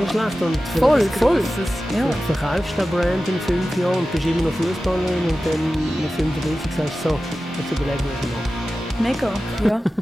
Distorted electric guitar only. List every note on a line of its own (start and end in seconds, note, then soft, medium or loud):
0.08 0.29 F2 medium
0.08 0.29 C3 loud
0.08 0.30 F3 loud
0.30 0.52 F2 medium
0.30 0.52 C3 loud
0.30 0.51 F3 loud
0.52 0.74 A#2 loud
0.52 0.74 F3 loud
0.52 0.75 A#3 loud
0.75 0.96 A#2 medium
0.75 0.97 F3 medium
0.75 0.97 A#3 medium
0.97 1.19 A#2 loud
0.97 1.20 F3 loud
0.97 1.20 A#3 loud
1.20 1.42 A#2 loud
1.20 1.43 F3 medium
1.20 1.43 A#3 loud
1.43 1.65 A#2 loud
1.43 1.66 F3 loud
1.43 1.66 A#3 loud
1.67 1.88 A#2 medium
1.67 1.88 F3 loud
1.67 1.89 A#3 medium
1.89 2.11 A#2 medium
1.89 2.11 F3 medium
1.89 2.12 A#3 loud
2.12 2.34 A#2 medium
2.12 2.34 F3 loud
2.12 2.34 A#3 medium
2.34 2.56 G#2 medium
2.34 2.56 D#3 loud
2.34 2.56 G#3 loud
2.57 2.79 G#2 medium
2.57 2.79 D#3 medium
2.57 2.79 G#3 medium
2.80 3.01 G#2 loud
2.80 3.01 D#3 medium
2.80 3.02 G#3 loud
3.02 3.24 G#2 medium
3.02 3.24 D#3 medium
3.02 3.25 G#3 medium
3.25 3.46 G#2 medium
3.25 3.47 D#3 loud
3.25 3.47 G#3 loud
3.47 3.69 G#2 medium
3.47 3.70 D#3 medium
3.47 3.70 G#3 medium
3.70 3.92 G#2 medium
3.70 3.93 D#3 loud
3.70 3.93 G#3 loud
3.93 4.14 G#2 medium
3.93 4.15 D#3 loud
3.93 4.15 G#3 loud
4.17 4.38 D#2 loud
4.17 4.39 A#2 medium
4.17 4.40 D#3 loud
4.40 4.62 D#2 medium
4.40 4.61 A#2 medium
4.40 4.62 D#3 medium
4.62 4.83 D#2 medium
4.62 4.84 A#2 loud
4.62 4.84 D#3 loud
4.84 5.05 D#2 medium
4.84 5.05 A#2 loud
4.84 5.05 D#3 loud
5.07 5.28 D#2 loud
5.07 5.29 A#2 loud
5.07 5.29 D#3 loud
5.30 5.51 D#2 medium
5.30 5.52 A#2 medium
5.30 5.52 D#3 medium
5.52 5.73 D#2 loud
5.52 5.74 A#2 loud
5.52 5.73 D#3 loud
5.75 5.96 F2 loud
5.75 5.97 C3 loud
5.75 5.97 F3 loud
5.97 6.18 F2 loud
5.97 6.19 C3 loud
5.97 6.20 F3 loud
6.19 6.41 F2 medium
6.19 6.42 C3 medium
6.19 6.43 F3 medium
6.42 6.64 F2 loud
6.42 6.64 C3 loud
6.42 6.65 F3 loud
6.65 6.85 F2 medium
6.65 6.86 C3 medium
6.65 6.86 F3 loud
6.86 7.09 F2 loud
6.86 7.09 C3 loud
6.86 7.09 F3 loud
7.10 7.31 F2 medium
7.10 7.31 C3 medium
7.10 7.32 F3 medium
7.32 7.54 F2 loud
7.32 7.54 C3 loud
7.32 7.54 F3 loud
7.55 7.76 F2 medium
7.55 7.76 C3 loud
7.55 7.76 F3 medium
7.77 7.99 A#2 medium
7.77 8.00 F3 loud
7.77 8.00 A#3 loud
8.00 8.21 A#2 medium
8.00 8.21 F3 medium
8.00 8.22 A#3 medium
8.22 8.44 A#2 loud
8.22 8.44 F3 loud
8.22 8.45 A#3 loud
8.45 8.65 A#2 medium
8.45 8.66 F3 loud
8.45 8.66 A#3 loud
8.66 8.88 A#2 loud
8.66 8.89 F3 loud
8.66 8.89 A#3 loud
8.89 9.11 A#2 loud
8.89 9.11 F3 medium
8.89 9.12 A#3 medium
9.12 9.34 A#2 loud
9.12 9.35 F3 loud
9.12 9.35 A#3 loud
9.35 9.56 A#2 medium
9.35 9.57 F3 medium
9.35 9.57 A#3 loud
9.58 9.69 G#2 medium
9.58 9.69 D#3 loud
9.58 9.69 G#3 loud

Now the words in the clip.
nie schlecht und Voll. vielleicht, Grosses. Ja. vielleicht verkaufst du den Brand in fünf Jahren und bist immer noch Fußballerin und dann mit 35 sagst du so, jetzt überlegen, was ich mache. Mega, ja.